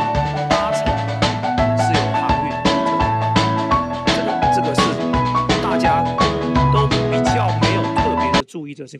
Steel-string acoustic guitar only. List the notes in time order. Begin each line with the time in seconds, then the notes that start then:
Already playing: A2
0.00 D4 F#4
0.15 D3
0.50 D3 A3 D4 F#4
0.86 C#3
1.23 B2
1.57 A2
1.93 E3 A3 C#4 E4
2.15 C#4 E4
2.29 E2
2.65 E3 A3 C#4 E4
2.85 C#4 E4
3.00 A2
3.36 E3 A3 C#4 E4
3.56 C#4 E4
3.72 E2
4.08 E3 A3 C#4 E4
4.28 C#4 E4
4.43 E2
4.78 E3 G#3 B3 E4
4.99 B3 E4
5.14 B2
5.49 E3 G#3 B3 E4
5.70 B3 E4
5.85 E2
6.19 E3 G#3 B3 E4
6.40 B3 E4
6.55 B2
6.90 E3 G#3 B3 E4
7.11 B3 E4
7.26 A2
7.62 E3 A3 C#4 E4
7.82 C#4 E4
7.99 E2
8.32 E3 A3 C#4 E4